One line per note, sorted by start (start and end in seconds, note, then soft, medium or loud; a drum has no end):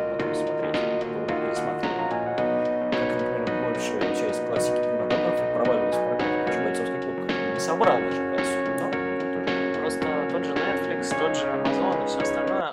0.00 0.15 C#2 medium
0.00 0.19 D#3 medium
0.00 0.19 F4 medium
0.00 0.19 F#4 medium
0.00 0.20 A#4 medium
0.00 0.20 D#5 medium
0.19 0.42 D#2 loud
0.19 0.97 D#3 medium
0.19 0.68 F4 medium
0.19 0.68 F#4 medium
0.19 0.69 A#4 medium
0.19 0.69 D#5 medium
0.19 kick medium
0.19 closed hi-hat medium
0.47 closed hi-hat medium
0.62 0.72 D#2 medium
0.74 0.96 D#2 medium
0.74 1.23 F4 medium
0.74 1.23 F#4 medium
0.74 1.23 A#4 medium
0.74 1.00 D#5 medium
0.74 kick medium
0.74 snare loud
0.74 closed hi-hat medium
1.01 1.24 D#2 medium
1.01 1.27 D#5 medium
1.01 closed hi-hat medium
1.28 1.51 D#2 loud
1.28 1.77 F4 medium
1.28 1.78 F#4 medium
1.28 1.78 A#4 medium
1.28 1.78 D#5 medium
1.28 1.54 F5 medium
1.28 kick medium
1.28 closed hi-hat medium
1.56 1.79 D#2 medium
1.56 1.81 F#5 medium
1.56 closed hi-hat medium
1.83 2.06 A#1 medium
1.83 1.98 C#5 soft
1.83 1.98 F#5 medium
1.83 1.97 A#5 medium
1.83 kick medium
1.83 snare medium
1.83 closed hi-hat medium
1.99 2.10 F5 soft
1.99 2.10 A#5 medium
2.11 2.33 A#1 medium
2.11 2.25 D#5 medium
2.11 2.25 G#5 medium
2.11 closed hi-hat medium
2.26 2.52 C#5 soft
2.26 2.52 F#5 medium
2.38 2.60 B1 medium
2.38 3.16 B2 medium
2.38 2.87 D#4 medium
2.38 2.87 F#4 medium
2.38 2.87 B4 medium
2.38 2.87 D#5 medium
2.38 kick medium
2.38 closed hi-hat medium
2.65 closed hi-hat medium
2.81 2.91 B1 medium
2.92 3.15 B1 loud
2.92 3.41 D#4 medium
2.92 3.42 F#4 medium
2.92 3.42 B4 medium
2.92 3.42 C#5 medium
2.92 kick medium
2.92 snare loud
2.92 closed hi-hat medium
3.19 3.42 B1 medium
3.19 closed hi-hat medium
3.46 3.69 B1 medium
3.46 3.96 D#4 medium
3.46 3.96 F#4 medium
3.46 3.96 B4 medium
3.46 3.96 D#5 medium
3.46 kick loud
3.46 closed hi-hat medium
3.75 3.97 B1 loud
3.75 closed hi-hat medium
4.01 4.24 F#1 medium
4.01 4.51 D#4 medium
4.01 4.51 F#4 medium
4.01 4.51 B4 medium
4.01 4.51 D#5 medium
4.01 kick medium
4.01 snare medium
4.01 closed hi-hat medium
4.29 4.52 A#1 medium
4.29 closed hi-hat medium
4.56 4.79 B1 medium
4.56 5.34 B2 medium
4.56 5.05 D#4 medium
4.56 5.05 F#4 medium
4.56 5.05 B4 medium
4.56 5.05 D#5 medium
4.56 kick medium
4.56 closed hi-hat medium
4.83 closed hi-hat medium
4.99 5.09 B1 medium
5.10 5.33 B1 loud
5.10 5.59 D#4 medium
5.10 5.59 F#4 medium
5.10 5.60 B4 medium
5.10 5.60 D#5 medium
5.10 kick medium
5.10 snare loud
5.10 closed hi-hat medium
5.37 5.60 B1 medium
5.37 closed hi-hat medium
5.64 5.88 B1 medium
5.64 6.14 D#4 medium
5.64 6.14 F#4 medium
5.64 6.14 B4 medium
5.64 6.14 D#5 medium
5.64 kick medium
5.64 closed hi-hat medium
5.92 6.15 B1 medium
5.92 6.18 G#5 medium
5.92 closed hi-hat medium
6.19 6.42 G#1 medium
6.19 6.47 D#4 medium
6.19 6.45 F#4 medium
6.19 6.47 B4 medium
6.19 6.46 C#5 medium
6.19 6.70 F#5 medium
6.19 kick medium
6.19 snare medium
6.19 closed hi-hat medium
6.46 6.92 F#1 medium
6.46 7.20 C#4 medium
6.46 7.20 F#4 medium
6.46 7.21 A#4 medium
6.46 7.21 C#5 medium
6.46 kick medium
6.46 closed hi-hat medium
6.74 closed hi-hat medium
7.02 closed hi-hat medium
7.17 7.27 F#1 medium
7.28 7.51 F#1 medium
7.28 7.78 C#4 medium
7.28 7.78 F#4 medium
7.28 7.78 A#4 medium
7.28 7.78 C#5 medium
7.28 kick medium
7.28 snare loud
7.28 closed hi-hat medium
7.56 7.79 F#1 medium
7.56 closed hi-hat medium
7.83 8.06 F#1 medium
7.83 8.32 C#4 medium
7.83 8.32 F#4 medium
7.83 8.33 A#4 medium
7.83 8.33 C#5 medium
7.83 kick medium
7.83 closed hi-hat medium
8.11 8.33 F#1 medium
8.11 closed hi-hat medium
8.37 8.60 F#1 medium
8.37 8.87 C#4 medium
8.37 8.87 F#4 medium
8.37 8.87 A#4 medium
8.37 8.87 C#5 medium
8.37 kick medium
8.37 snare medium
8.37 closed hi-hat medium
8.66 8.88 F1 medium
8.66 closed hi-hat medium
8.81 floor tom medium
8.92 9.15 F#1 loud
8.92 9.41 C#4 medium
8.92 9.41 F#4 medium
8.92 9.42 A#4 medium
8.92 9.42 C#5 medium
8.92 kick medium
8.92 closed hi-hat medium
9.20 closed hi-hat medium
9.35 9.45 F#1 medium
9.47 9.70 F#1 loud
9.47 9.96 C#4 medium
9.47 9.96 F#4 medium
9.47 9.96 A#4 medium
9.47 9.96 C#5 medium
9.47 kick medium
9.47 snare loud
9.47 closed hi-hat medium
9.74 9.97 F#1 medium
9.74 closed hi-hat medium
10.01 10.24 F#1 loud
10.01 10.50 C#4 medium
10.01 10.51 F#4 medium
10.01 10.51 A#4 medium
10.01 10.51 C#5 medium
10.01 kick loud
10.01 closed hi-hat medium
10.29 10.52 F#1 medium
10.29 closed hi-hat medium
10.55 10.85 F1 medium
10.55 11.05 C#4 medium
10.55 11.05 F#4 medium
10.55 11.05 A#4 medium
10.55 11.05 C#5 medium
10.55 kick medium
10.55 snare loud
10.55 closed hi-hat medium
10.84 11.06 B1 medium
10.84 closed hi-hat medium
10.99 floor tom medium
11.11 11.33 C#2 medium
11.11 11.89 C#3 medium
11.11 11.60 C#4 medium
11.11 11.18 D4 soft
11.11 11.60 G#4 medium
11.11 11.60 C#5 medium
11.11 kick medium
11.11 closed hi-hat medium
11.18 11.63 D#4 medium
11.38 closed hi-hat medium
11.54 11.63 C#2 medium
11.65 11.88 C#2 loud
11.65 12.14 C#4 medium
11.65 12.15 D#4 medium
11.65 12.15 G#4 medium
11.65 12.15 B4 medium
11.65 kick medium
11.65 snare medium
11.65 closed hi-hat medium
11.92 12.15 C#2 loud
11.92 closed hi-hat medium
12.20 12.42 C#2 loud
12.20 12.61 C#4 medium
12.20 12.61 D#4 medium
12.20 12.61 G#4 medium
12.20 12.61 C#5 medium
12.20 kick loud
12.20 closed hi-hat medium
12.47 12.61 C#2 medium
12.47 closed hi-hat medium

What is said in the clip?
потом смотреть, это было бы пересматриваемо. Как, например, большая часть классики кинематографа проваливалась в прокате. Тот же «Бойцовский клуб», который не собрал даже кассу, но культурный. Просто тот же Netflix, тот же Amazon и все остальное,